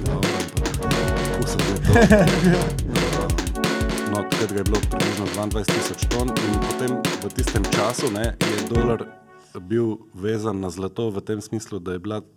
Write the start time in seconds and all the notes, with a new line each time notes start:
Already playing: E1
0.06 kick, closed hi-hat
0.23 snare, closed hi-hat
0.31 A3 C#4 F#4
0.40 snare, closed hi-hat
0.48 closed hi-hat
0.57 F#1, kick, closed hi-hat
0.66 snare
0.74 F#1, kick, closed hi-hat
0.83 A3 C#4 F#4, closed hi-hat
0.91 snare, closed hi-hat
1.08 kick, closed hi-hat
1.17 snare
1.25 closed hi-hat
1.34 closed hi-hat
1.42 closed hi-hat
1.59 G1, snare, closed hi-hat
1.68 snare
1.76 closed hi-hat
1.85 closed hi-hat
1.93 kick, closed hi-hat
2.02 snare
2.10 F#1, kick, closed hi-hat
2.19 A3 C#4 F#4, closed hi-hat
2.27 snare, closed hi-hat
2.44 F#1, closed hi-hat
2.53 snare
2.62 closed hi-hat
2.70 closed hi-hat
2.79 kick, closed hi-hat
2.96 G1, snare, closed hi-hat
3.13 A3 C#4 F#4, snare, closed hi-hat
3.21 closed hi-hat
3.30 kick, closed hi-hat
3.38 snare
3.47 kick, closed hi-hat
3.55 A3 C#4 F#4, closed hi-hat
3.64 snare, closed hi-hat
3.81 kick, closed hi-hat
3.89 snare
3.98 closed hi-hat
4.06 closed hi-hat
4.15 A3 C#4 F#4, closed hi-hat
4.32 snare, closed hi-hat
4.41 snare
4.49 closed hi-hat
4.58 closed hi-hat
4.66 kick, closed hi-hat
4.75 snare
4.83 kick, closed hi-hat
4.92 A3 C#4 F#4, closed hi-hat
5.00 snare, closed hi-hat
5.17 closed hi-hat
5.26 snare
5.34 closed hi-hat
5.43 closed hi-hat
5.51 kick, closed hi-hat
5.68 snare, closed hi-hat
5.77 A3 C#4 F#4
5.85 snare, closed hi-hat
5.94 closed hi-hat
6.02 kick, closed hi-hat
6.11 snare
6.19 kick, closed hi-hat
6.28 A3 C#4 F#4, closed hi-hat
6.37 snare, closed hi-hat
6.54 kick, closed hi-hat
6.62 snare
6.71 closed hi-hat
6.79 closed hi-hat
6.88 A3 C#4 F#4, closed hi-hat
7.05 snare, closed hi-hat
7.13 snare
7.22 closed hi-hat
7.30 closed hi-hat
7.39 kick, closed hi-hat
7.47 snare
7.56 kick, closed hi-hat
7.64 A3 C#4 F#4, snare, closed hi-hat
7.73 snare, closed hi-hat
7.90 closed hi-hat
7.98 snare
8.07 closed hi-hat
8.16 closed hi-hat
8.24 kick, closed hi-hat
8.41 snare, closed hi-hat
8.50 closed hi-hat
8.58 A3 C#4 F#4, snare, closed hi-hat
8.67 closed hi-hat
8.75 F#1 A3 C#4 F#4, kick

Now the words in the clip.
dobro, ampak pusto zdaj to. Um, no, takrat ga je bilo približno 22 tisoč ton, in potem v tistem času ne, je dolar bil vezan na zlato v tem smislu, da je bila